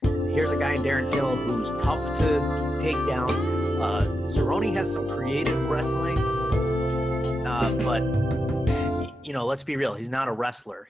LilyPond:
<<
  \new Staff \with { instrumentName = "Tenor saxophone" } { \time 6/8 \key f \major \tempo 4. = 56 r8 d'8 c'8 e'8 d'8 f'8~ | f'4 g'8 a'4 r8 | r4. e'8 g'8 g'8 | a'4. r4. |
f'8 r2 r8 | }
  \new Staff \with { instrumentName = "Tine electric piano" } { \time 6/8 \key f \major <c' d' f' a'>4 r8 <f c' d' g'>4 r8 | <c' d' e' f' a'>4 r8 <c' d' e' f' g'>4 r8 | <d' f' g' a' bes'>4 r8 <c' e' g' bes'>4 r8 | <c' f' a' b' c''>4 r8 <c' e' g' c''>4 r8 |
<c' d' f' a'>8 r2 r8 | }
  \new Staff \with { instrumentName = "Tine electric piano" } { \clef bass \time 6/8 \key f \major r2. | d4. r4. | g,4. c4. | c4. c4. |
f,8 r2 r8 | }
  \new Staff \with { instrumentName = "Tonewheel organ" } { \time 6/8 \key f \major << { <c' a'>2.~ | <c' a'>2. | <bes g'>2. | <a a'>4. <g g'>4. |
<d a c' f'>8 r2 r8 | } \\ { d'2.~ | d'2.~ | d'4. c'4. | c'2. |
r2. | } >> }
  \new Staff \with { instrumentName = "Tonewheel organ" } { \clef bass \time 6/8 \key f \major f2.~ | f2.~ | f4. e4. | f4. e4. |
r2. | }
  \new Staff \with { instrumentName = "Fingered electric bass" } { \clef bass \time 6/8 \key f \major f,,4. a,,4 c,8 | d,4. f,4 f,,8 | g,,4. c,4 bes,,8 | c,4. c,4 g,,8 |
f,,8 r2 r8 | }
  \new DrumStaff \with { instrumentName = "Drums" } \drummode { \time 6/8 <hh bd>8 hh8 hh8 <hh ss>8 hh8 <hh bd>8 | <hh bd>8 hh8 <hh ss>8 <hh ss>8 hh8 <hh bd>8 | <hh bd>8 hh8 hh8 <hh ss>8 hh8 <hh bd>8 | <hh bd>8 hh8 hh8 sn16 sn8 toml16 tomfh16 tomfh16 |
<cymc bd>4. r4. | }
>>